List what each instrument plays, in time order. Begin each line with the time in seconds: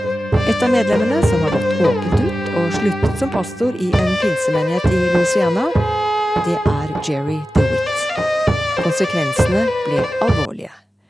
Already playing: cello G2
0.32 cello G2, violin D5, darbuka dum, frame drum
0.65 violin C5, darbuka ka
0.93 violin A#4, darbuka tek, frame drum
1.00 violin C5
1.10 violin A#4
1.23 violin A#4, frame drum, darbuka dum
1.47 violin D5
1.52 violin C5, darbuka tek, frame drum
1.84 violin G#4
2.12 violin G4, frame drum, darbuka dum
2.44 darbuka ka
2.74 darbuka tek, frame drum
3.03 darbuka dum, frame drum
3.33 darbuka tek, frame drum
3.93 violin D5, frame drum, darbuka dum
3.99 violin D#5
4.07 violin D5
4.22 violin C5
4.53 violin B4, darbuka tek
4.62 violin C5
4.67 violin B4
4.77 violin D5
4.84 violin C5, darbuka dum, frame drum
5.15 darbuka tek, frame drum
5.42 violin B4
5.70 violin G#4 B4
5.75 frame drum, darbuka dum
6.36 darbuka tek, frame drum
6.66 frame drum, darbuka dum
6.95 darbuka tek, frame drum
7.56 violin C5, frame drum, darbuka dum
7.86 violin D5
8.10 violin F5
8.15 violin D#5, darbuka tek, frame drum
8.47 violin D5, darbuka dum, frame drum
8.77 violin C5, darbuka tek, frame drum
8.84 violin D5
8.90 violin C5
9.04 violin D5
9.38 violin C5, darbuka dum, frame drum
9.46 violin D5
9.52 violin C5
9.67 violin B4, darbuka ka
9.97 violin C5, darbuka tek, frame drum
10.04 violin D5
10.12 violin C5
10.28 violin D5, darbuka dum, frame drum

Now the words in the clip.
Et av medlemmene, som har gått åpent ut og sluttet som pastor i en pinsemenighet i Louisiana, det er Jerry DeWitt. Konsekvensene ble alvorlige.